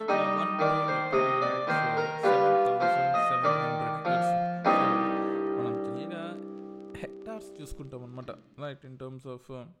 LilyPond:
<<
  \new Staff \with { instrumentName = "Harpsichord" } { \time 4/4 \key c \minor \tempo 4 = 49 << { ees''8 d''16 c''16 ees''16 d''16 c''16 bes'16 b'8 c''16 ees''16 d''4 | <c, g, g c' ees' g' ees''>1 | } \\ { ees'2 f'2 | r1 | } >> }
  \new Staff \with { instrumentName = "Harpsichord" } { \clef bass \time 4/4 \key c \minor g8 ees8 c8 ees8 g8 f8 ees8 f8 | r1 | }
>>